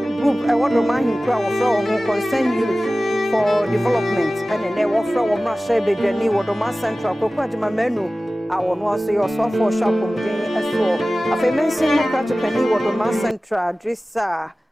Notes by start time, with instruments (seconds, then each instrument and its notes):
Already playing: nylon-string guitar G2 D4
0.03 cello D4
0.18 nylon-string guitar A#3
0.43 nylon-string guitar D4, cello E4
0.71 nylon-string guitar A#3
0.96 nylon-string guitar D3
1.04 cello F4
1.23 nylon-string guitar A2, cello G4
1.50 nylon-string guitar A3
1.79 nylon-string guitar G3
1.85 cello A4
2.06 nylon-string guitar A3, cello G4
2.32 nylon-string guitar C#4
2.45 cello F4
2.58 nylon-string guitar A3
2.83 nylon-string guitar C#4, cello G4
3.11 nylon-string guitar A3
3.39 nylon-string guitar E3
3.46 cello A4
3.65 nylon-string guitar A#2, cello G4
3.93 nylon-string guitar F3
4.21 nylon-string guitar E3
4.48 nylon-string guitar F3, cello F4
4.77 nylon-string guitar D4
4.93 cello E4
5.06 nylon-string guitar F3
5.35 nylon-string guitar G2, cello D4
5.66 nylon-string guitar G3
5.97 nylon-string guitar G3 A#3
6.31 nylon-string guitar A2, cello D4
6.65 nylon-string guitar E3
6.98 nylon-string guitar D3
7.29 nylon-string guitar E3, cello C#4
7.64 nylon-string guitar A3
7.96 nylon-string guitar E3
8.27 nylon-string guitar A3
8.60 nylon-string guitar E3
8.92 nylon-string guitar A3
9.22 nylon-string guitar D3, cello A3
9.53 nylon-string guitar F3 A3
9.85 nylon-string guitar F3 A3
10.16 nylon-string guitar F3 A3, cello D4
10.45 nylon-string guitar F3 A3
10.72 nylon-string guitar F3 A3
10.99 nylon-string guitar F3 A3, cello F4
11.25 nylon-string guitar F3 A3
11.39 cello E4
11.51 nylon-string guitar F3 A3
11.77 nylon-string guitar F2, cello D4
11.99 cello C4
12.04 nylon-string guitar F3 A3
12.17 cello A#3
12.29 nylon-string guitar F3 A3
12.37 cello D4
12.54 nylon-string guitar F3 A3, cello C4
12.80 nylon-string guitar F3 A3
12.92 cello A#3
13.04 nylon-string guitar F3 A3
13.11 cello G3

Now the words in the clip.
group ɛwɔ dɔm ahenkura a wɔfrɛ wɔn ho concern youth for development. Ɛna ɛnɛ wɔfrɛ wɔn mmarahyɛ badwani wɔ dɔm central. Koko agyimamanu a wɔn nso yɛ ɔsoafoɔ ɔhyɛ apɔmuden ɛsoɔ afei mɛnsin mu krakye panin wɔ dɔm central drisa